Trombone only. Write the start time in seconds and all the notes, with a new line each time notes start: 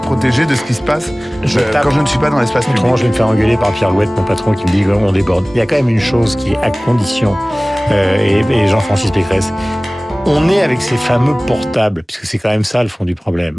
Already playing: A3
1.85 G3
2.37 A3
2.64 B3
2.89 C4
3.42 A3
3.92 A3
5.99 C4
6.51 D4
6.76 E4
7.01 C4
7.28 E4
7.53 D4
8.04 C4
8.31 C4
8.56 D4
8.81 C4
9.06 A3
10.10 G3
10.62 A3
10.88 B3
11.40 C4